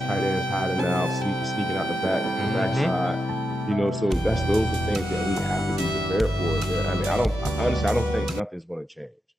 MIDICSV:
0, 0, Header, 1, 7, 480
1, 0, Start_track
1, 0, Key_signature, 1, "minor"
1, 0, Tempo, 833333
1, 452, Time_signature, 4, 2, 24, 8
1, 4837, End_track
2, 0, Start_track
2, 0, Title_t, "Analog synth pad"
2, 0, Program_c, 0, 89
2, 2369, Note_on_c, 0, 86, 72
2, 2370, Note_on_c, 0, 67, 63
2, 2370, Note_on_c, 0, 83, 61
2, 2371, Note_on_c, 0, 76, 57
2, 4271, Note_off_c, 0, 67, 0
2, 4272, Note_off_c, 0, 76, 0
2, 4292, Note_on_c, 0, 55, 66
2, 4294, Note_on_c, 0, 78, 63
2, 4837, Note_off_c, 0, 55, 0
2, 4837, Note_off_c, 0, 78, 0
2, 4837, Note_off_c, 0, 83, 0
2, 4837, Note_off_c, 0, 86, 0
2, 4837, End_track
3, 0, Start_track
3, 0, Title_t, "Violin"
3, 0, Program_c, 1, 40
3, 0, Note_on_c, 1, 79, 81
3, 457, Note_on_c, 1, 81, 82
3, 465, Note_off_c, 1, 79, 0
3, 698, Note_on_c, 1, 79, 80
3, 706, Note_off_c, 1, 81, 0
3, 2135, Note_off_c, 1, 79, 0
3, 2374, Note_on_c, 1, 79, 91
3, 2856, Note_on_c, 1, 78, 84
3, 2865, Note_off_c, 1, 79, 0
3, 3334, Note_off_c, 1, 78, 0
3, 3338, Note_on_c, 1, 76, 80
3, 3558, Note_off_c, 1, 76, 0
3, 3584, Note_on_c, 1, 76, 78
3, 4035, Note_off_c, 1, 76, 0
3, 4057, Note_on_c, 1, 74, 78
3, 4097, Note_on_c, 1, 76, 64
3, 4105, Note_off_c, 1, 74, 0
3, 4137, Note_on_c, 1, 74, 76
3, 4146, Note_off_c, 1, 76, 0
3, 4539, Note_on_c, 1, 71, 72
3, 4548, Note_off_c, 1, 74, 0
3, 4837, Note_off_c, 1, 71, 0
3, 4837, End_track
4, 0, Start_track
4, 0, Title_t, "Steel-string acoustic guitar"
4, 0, Program_c, 2, 25
4, 0, Note_on_c, 2, 48, 67
4, 0, Note_on_c, 2, 55, 46
4, 0, Note_on_c, 2, 59, 48
4, 0, Note_on_c, 2, 67, 51
4, 90, Note_off_c, 2, 67, 0
4, 92, Note_on_c, 2, 67, 54
4, 205, Note_off_c, 2, 59, 0
4, 212, Note_on_c, 2, 59, 42
4, 330, Note_off_c, 2, 67, 0
4, 333, Note_on_c, 2, 67, 51
4, 443, Note_off_c, 2, 48, 0
4, 450, Note_on_c, 2, 48, 64
4, 500, Note_off_c, 2, 59, 0
4, 572, Note_on_c, 2, 64, 46
4, 688, Note_off_c, 2, 67, 0
4, 690, Note_on_c, 2, 67, 51
4, 808, Note_off_c, 2, 64, 0
4, 811, Note_on_c, 2, 64, 45
4, 931, Note_off_c, 2, 55, 0
4, 934, Note_on_c, 2, 57, 43
4, 1052, Note_off_c, 2, 67, 0
4, 1054, Note_on_c, 2, 67, 50
4, 1168, Note_off_c, 2, 64, 0
4, 1170, Note_on_c, 2, 64, 45
4, 1291, Note_off_c, 2, 67, 0
4, 1293, Note_on_c, 2, 67, 48
4, 1407, Note_off_c, 2, 48, 0
4, 1414, Note_on_c, 2, 48, 57
4, 1532, Note_off_c, 2, 64, 0
4, 1534, Note_on_c, 2, 64, 41
4, 1653, Note_off_c, 2, 67, 0
4, 1655, Note_on_c, 2, 67, 52
4, 1772, Note_off_c, 2, 64, 0
4, 1774, Note_on_c, 2, 64, 45
4, 1887, Note_off_c, 2, 57, 0
4, 1894, Note_on_c, 2, 57, 41
4, 2010, Note_off_c, 2, 67, 0
4, 2012, Note_on_c, 2, 67, 46
4, 2133, Note_off_c, 2, 64, 0
4, 2135, Note_on_c, 2, 64, 42
4, 2257, Note_off_c, 2, 67, 0
4, 2259, Note_on_c, 2, 67, 50
4, 2420, Note_off_c, 2, 48, 0
4, 2421, Note_off_c, 2, 57, 0
4, 2493, Note_off_c, 2, 64, 0
4, 2495, Note_on_c, 2, 62, 50
4, 2612, Note_off_c, 2, 67, 0
4, 2614, Note_on_c, 2, 64, 47
4, 2732, Note_off_c, 2, 62, 0
4, 2734, Note_on_c, 2, 62, 43
4, 2854, Note_on_c, 2, 55, 45
4, 2966, Note_off_c, 2, 64, 0
4, 2973, Note_on_c, 2, 64, 49
4, 3091, Note_off_c, 2, 62, 0
4, 3093, Note_on_c, 2, 62, 42
4, 3210, Note_off_c, 2, 64, 0
4, 3217, Note_on_c, 2, 64, 50
4, 3336, Note_on_c, 2, 40, 61
4, 3457, Note_off_c, 2, 62, 0
4, 3459, Note_on_c, 2, 62, 47
4, 3570, Note_off_c, 2, 64, 0
4, 3577, Note_on_c, 2, 64, 51
4, 3696, Note_off_c, 2, 62, 0
4, 3699, Note_on_c, 2, 62, 46
4, 3816, Note_off_c, 2, 55, 0
4, 3819, Note_on_c, 2, 55, 47
4, 3930, Note_off_c, 2, 64, 0
4, 3937, Note_on_c, 2, 64, 50
4, 4058, Note_off_c, 2, 62, 0
4, 4061, Note_on_c, 2, 62, 42
4, 4174, Note_off_c, 2, 64, 0
4, 4182, Note_on_c, 2, 64, 53
4, 4298, Note_on_c, 2, 50, 67
4, 4342, Note_off_c, 2, 40, 0
4, 4344, Note_off_c, 2, 64, 0
4, 4411, Note_off_c, 2, 62, 0
4, 4413, Note_on_c, 2, 59, 49
4, 4534, Note_on_c, 2, 66, 52
4, 4552, Note_off_c, 2, 55, 0
4, 4653, Note_off_c, 2, 59, 0
4, 4655, Note_on_c, 2, 59, 44
4, 4774, Note_on_c, 2, 55, 49
4, 4837, Note_off_c, 2, 50, 0
4, 4837, Note_off_c, 2, 55, 0
4, 4837, Note_off_c, 2, 59, 0
4, 4837, Note_off_c, 2, 66, 0
4, 4837, End_track
5, 0, Start_track
5, 0, Title_t, "Grand piano"
5, 0, Program_c, 3, 0
5, 0, Control_c, 3, 64, 127
5, 0, Note_on_c, 3, 55, 53
5, 0, Note_on_c, 3, 60, 50
5, 0, Note_on_c, 3, 64, 47
5, 0, Note_on_c, 3, 67, 60
5, 0, Note_on_c, 3, 71, 62
5, 280, Note_off_c, 3, 55, 0
5, 282, Note_off_c, 3, 60, 0
5, 283, Note_off_c, 3, 64, 0
5, 285, Note_off_c, 3, 67, 0
5, 449, Note_on_c, 3, 55, 56
5, 452, Note_on_c, 3, 60, 50
5, 456, Note_on_c, 3, 48, 51
5, 456, Note_on_c, 3, 64, 48
5, 458, Control_c, 3, 64, 0
5, 458, Note_on_c, 3, 69, 64
5, 463, Note_off_c, 3, 71, 0
5, 564, Control_c, 3, 64, 127
5, 1134, Note_off_c, 3, 55, 0
5, 1136, Note_off_c, 3, 60, 0
5, 1138, Note_off_c, 3, 64, 0
5, 1139, Note_off_c, 3, 69, 0
5, 1150, Note_off_c, 3, 48, 0
5, 1165, Note_on_c, 3, 55, 56
5, 1170, Note_on_c, 3, 60, 50
5, 1173, Note_on_c, 3, 64, 54
5, 1177, Note_on_c, 3, 69, 62
5, 1281, Note_off_c, 3, 55, 0
5, 1284, Note_off_c, 3, 60, 0
5, 1286, Note_off_c, 3, 64, 0
5, 1288, Note_off_c, 3, 69, 0
5, 1289, Note_on_c, 3, 55, 62
5, 1293, Note_on_c, 3, 60, 57
5, 1296, Note_on_c, 3, 64, 58
5, 1298, Note_on_c, 3, 69, 65
5, 1895, Note_on_c, 3, 81, 50
5, 2117, Note_off_c, 3, 81, 0
5, 2137, Note_on_c, 3, 76, 47
5, 2202, Note_off_c, 3, 55, 0
5, 2204, Note_off_c, 3, 60, 0
5, 2206, Note_off_c, 3, 64, 0
5, 2207, Note_off_c, 3, 69, 0
5, 2358, Note_off_c, 3, 76, 0
5, 2371, Note_on_c, 3, 55, 49
5, 2373, Note_on_c, 3, 62, 45
5, 2376, Note_on_c, 3, 47, 45
5, 2376, Note_on_c, 3, 64, 45
5, 2378, Control_c, 3, 64, 0
5, 2382, Note_on_c, 3, 71, 56
5, 2483, Control_c, 3, 64, 127
5, 3055, Note_off_c, 3, 55, 0
5, 3056, Note_off_c, 3, 62, 0
5, 3058, Note_off_c, 3, 64, 0
5, 3060, Note_off_c, 3, 71, 0
5, 3071, Note_off_c, 3, 47, 0
5, 3090, Note_on_c, 3, 55, 51
5, 3092, Note_on_c, 3, 62, 48
5, 3096, Note_on_c, 3, 64, 50
5, 3099, Note_on_c, 3, 71, 62
5, 3202, Note_off_c, 3, 55, 0
5, 3205, Note_off_c, 3, 62, 0
5, 3208, Note_off_c, 3, 64, 0
5, 3209, Note_off_c, 3, 71, 0
5, 3211, Note_on_c, 3, 55, 55
5, 3213, Note_on_c, 3, 62, 48
5, 3218, Note_on_c, 3, 64, 47
5, 3220, Note_on_c, 3, 67, 60
5, 4123, Note_off_c, 3, 55, 0
5, 4124, Note_off_c, 3, 62, 0
5, 4127, Note_off_c, 3, 64, 0
5, 4128, Note_off_c, 3, 67, 0
5, 4293, Note_on_c, 3, 55, 54
5, 4296, Note_on_c, 3, 62, 51
5, 4297, Note_on_c, 3, 50, 46
5, 4299, Note_on_c, 3, 66, 48
5, 4300, Control_c, 3, 64, 0
5, 4302, Note_on_c, 3, 71, 60
5, 4415, Control_c, 3, 64, 127
5, 4837, Note_off_c, 3, 50, 0
5, 4837, Note_off_c, 3, 55, 0
5, 4837, Note_off_c, 3, 62, 0
5, 4837, Note_off_c, 3, 66, 0
5, 4837, Note_off_c, 3, 71, 0
5, 4837, End_track
6, 0, Start_track
6, 0, Title_t, "Fingered electric bass"
6, 0, Program_c, 4, 33
6, 2370, Note_on_c, 4, 28, 76
6, 3091, Note_off_c, 4, 28, 0
6, 3091, Note_on_c, 4, 31, 67
6, 3548, Note_off_c, 4, 31, 0
6, 3571, Note_on_c, 4, 31, 62
6, 4268, Note_off_c, 4, 31, 0
6, 4291, Note_on_c, 4, 38, 84
6, 4837, Note_off_c, 4, 38, 0
6, 4837, End_track
7, 0, Start_track
7, 0, Title_t, "Drums"
7, 2372, Note_on_c, 9, 36, 89
7, 2372, Note_on_c, 9, 42, 70
7, 2430, Note_off_c, 9, 36, 0
7, 2430, Note_off_c, 9, 42, 0
7, 2615, Note_on_c, 9, 42, 49
7, 2673, Note_off_c, 9, 42, 0
7, 2730, Note_on_c, 9, 42, 38
7, 2788, Note_off_c, 9, 42, 0
7, 2851, Note_on_c, 9, 42, 64
7, 2856, Note_on_c, 9, 37, 89
7, 2909, Note_off_c, 9, 42, 0
7, 2913, Note_off_c, 9, 37, 0
7, 3090, Note_on_c, 9, 42, 45
7, 3147, Note_off_c, 9, 42, 0
7, 3331, Note_on_c, 9, 42, 57
7, 3388, Note_off_c, 9, 42, 0
7, 3571, Note_on_c, 9, 36, 70
7, 3573, Note_on_c, 9, 42, 50
7, 3629, Note_off_c, 9, 36, 0
7, 3631, Note_off_c, 9, 42, 0
7, 3810, Note_on_c, 9, 42, 68
7, 3814, Note_on_c, 9, 37, 81
7, 3868, Note_off_c, 9, 42, 0
7, 3872, Note_off_c, 9, 37, 0
7, 4056, Note_on_c, 9, 42, 54
7, 4113, Note_off_c, 9, 42, 0
7, 4175, Note_on_c, 9, 36, 72
7, 4232, Note_off_c, 9, 36, 0
7, 4293, Note_on_c, 9, 42, 68
7, 4351, Note_off_c, 9, 42, 0
7, 4536, Note_on_c, 9, 42, 51
7, 4594, Note_off_c, 9, 42, 0
7, 4770, Note_on_c, 9, 42, 67
7, 4774, Note_on_c, 9, 37, 93
7, 4827, Note_off_c, 9, 42, 0
7, 4832, Note_off_c, 9, 37, 0
7, 4837, End_track
0, 0, End_of_file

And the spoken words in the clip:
tight ends hiding out, sneak, sneaking out the back, the mm-hmm. backside. You know, so that's those are things that we have to be prepared for. I mean, I don't honestly, I don't think nothing's going to change.